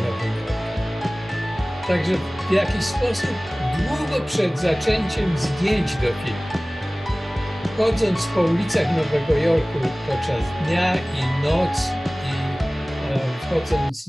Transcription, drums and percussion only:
0.22 crash
0.49 kick, crash
0.77 kick, crash
1.04 snare, crash
1.31 snare, crash
1.59 kick, crash
1.86 crash
2.14 snare, crash
2.41 crash
2.68 kick, crash
2.95 kick, crash
3.23 snare, crash
3.51 crash
3.79 kick, crash
4.07 crash
4.35 snare, crash
4.62 crash
4.89 kick, crash
5.17 kick, crash
5.44 snare, crash
5.72 kick, snare, crash
5.99 kick, crash
6.27 crash
6.54 snare, crash
6.82 crash
7.09 kick, crash
7.36 kick, crash
7.65 snare, crash
7.92 kick, snare, crash
8.19 crash
8.47 crash
8.74 snare, crash
9.02 crash
9.30 kick, crash
9.57 kick, crash
9.84 snare, crash
10.12 crash
10.40 kick, crash
10.68 crash
10.94 snare, crash
11.21 crash
11.50 kick, crash
11.78 kick, crash
12.05 snare, crash
12.33 crash
12.60 kick, crash
12.88 crash
13.15 snare, crash
13.43 crash
13.71 kick, crash

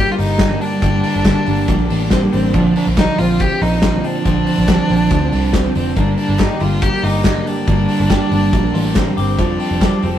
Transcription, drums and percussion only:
0.19 open hi-hat
0.39 kick, snare, clap, hi-hat pedal, ride
0.61 open hi-hat
0.82 kick, hi-hat pedal, ride
1.03 open hi-hat
1.24 kick, snare, clap, hi-hat pedal, ride
1.46 open hi-hat
1.68 kick, hi-hat pedal, ride
1.90 open hi-hat
2.10 kick, snare, clap, hi-hat pedal, ride
2.33 open hi-hat
2.54 kick, hi-hat pedal, ride
2.76 open hi-hat
2.97 kick, snare, clap, hi-hat pedal, ride
3.18 open hi-hat
3.40 kick, hi-hat pedal, ride
3.62 open hi-hat
3.82 kick, snare, clap, hi-hat pedal, ride
4.04 open hi-hat
4.25 kick, hi-hat pedal, ride
4.47 open hi-hat
4.68 kick, snare, clap, hi-hat pedal, ride
4.89 open hi-hat
5.10 kick, hi-hat pedal, ride
5.32 open hi-hat
5.53 kick, snare, clap, hi-hat pedal, ride
5.75 open hi-hat
5.96 kick, hi-hat pedal, ride
6.18 open hi-hat
6.39 kick, snare, clap, hi-hat pedal, ride
6.60 open hi-hat
6.82 kick, hi-hat pedal, ride
7.04 open hi-hat
7.24 kick, snare, clap, hi-hat pedal, ride
7.47 open hi-hat
7.67 kick, hi-hat pedal, ride
7.88 open hi-hat
8.10 kick, snare, clap, hi-hat pedal, ride
8.31 open hi-hat
8.53 kick, hi-hat pedal, ride
8.75 open hi-hat
8.95 kick, snare, clap, hi-hat pedal, ride
9.18 open hi-hat
9.39 kick, hi-hat pedal, ride
9.60 open hi-hat
9.81 kick, snare, clap, hi-hat pedal, ride
10.02 open hi-hat

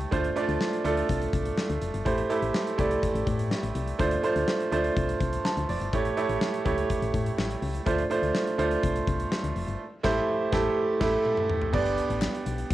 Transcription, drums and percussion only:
0.00 closed hi-hat
0.12 kick, closed hi-hat
0.24 closed hi-hat
0.36 closed hi-hat
0.49 closed hi-hat
0.61 snare
0.73 closed hi-hat
0.85 closed hi-hat
0.97 closed hi-hat
1.09 kick, closed hi-hat
1.22 closed hi-hat
1.33 kick, closed hi-hat
1.45 closed hi-hat
1.58 snare
1.70 closed hi-hat
1.82 closed hi-hat
1.94 closed hi-hat
2.06 kick, closed hi-hat
2.18 closed hi-hat
2.30 closed hi-hat
2.42 closed hi-hat
2.54 snare
2.67 closed hi-hat
2.79 kick, closed hi-hat
2.91 closed hi-hat
3.03 kick, closed hi-hat
3.15 closed hi-hat
3.27 kick, closed hi-hat
3.39 closed hi-hat
3.51 snare
3.63 closed hi-hat
3.75 closed hi-hat
3.87 closed hi-hat
3.99 kick, closed hi-hat
4.11 closed hi-hat
4.24 closed hi-hat
4.36 closed hi-hat
4.48 snare
4.60 closed hi-hat
4.72 closed hi-hat
4.84 closed hi-hat
4.97 kick, closed hi-hat
5.09 closed hi-hat
5.21 kick, closed hi-hat
5.33 closed hi-hat
5.45 snare
5.57 closed hi-hat
5.69 open hi-hat
5.81 closed hi-hat
5.93 kick, closed hi-hat
6.05 closed hi-hat
6.17 closed hi-hat
6.29 closed hi-hat
6.41 snare
6.54 closed hi-hat
6.66 kick, closed hi-hat
6.78 closed hi-hat
6.90 kick, closed hi-hat
7.02 closed hi-hat
7.14 kick, closed hi-hat
7.26 closed hi-hat
7.38 snare
7.51 closed hi-hat
7.62 open hi-hat
7.75 closed hi-hat
7.86 kick, closed hi-hat
7.98 closed hi-hat
8.11 closed hi-hat
8.23 closed hi-hat
8.35 snare
8.47 closed hi-hat
8.59 closed hi-hat
8.71 closed hi-hat
8.83 kick, closed hi-hat
8.96 closed hi-hat
9.07 kick, closed hi-hat
9.20 closed hi-hat
9.32 snare
9.44 closed hi-hat
9.56 open hi-hat
9.68 closed hi-hat
10.04 kick, snare, crash
10.53 kick, snare
11.01 kick, snare, crash
11.25 high tom
11.37 mid tom
11.50 mid tom
11.62 floor tom
11.74 kick, crash
11.86 closed hi-hat
11.98 closed hi-hat
12.10 closed hi-hat
12.22 snare, clap
12.35 closed hi-hat
12.46 closed hi-hat
12.58 closed hi-hat
12.70 kick, closed hi-hat

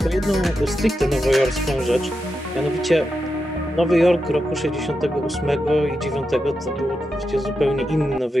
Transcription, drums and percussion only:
0.00 kick, closed hi-hat, tambourine
0.11 closed hi-hat, tambourine
0.23 open hi-hat
0.34 closed hi-hat, tambourine
0.45 kick, clap, closed hi-hat, tambourine
0.56 closed hi-hat, tambourine
0.67 open hi-hat
0.78 closed hi-hat, tambourine
0.89 closed hi-hat, tambourine
1.00 closed hi-hat, tambourine
1.12 open hi-hat
1.23 open hi-hat, tambourine
1.34 clap, closed hi-hat, tambourine
1.45 closed hi-hat, tambourine
1.56 open hi-hat
1.67 closed hi-hat, tambourine

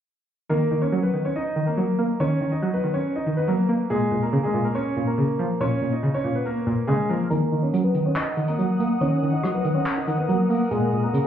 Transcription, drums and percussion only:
7.31 closed hi-hat
7.74 closed hi-hat
7.94 closed hi-hat
8.16 clap, closed hi-hat
8.37 closed hi-hat
8.48 closed hi-hat
8.59 closed hi-hat
8.80 closed hi-hat
9.01 closed hi-hat
9.44 cross-stick, closed hi-hat
9.65 closed hi-hat
9.86 clap, closed hi-hat
10.07 closed hi-hat
10.29 closed hi-hat
10.50 open hi-hat
10.71 closed hi-hat
11.14 closed hi-hat

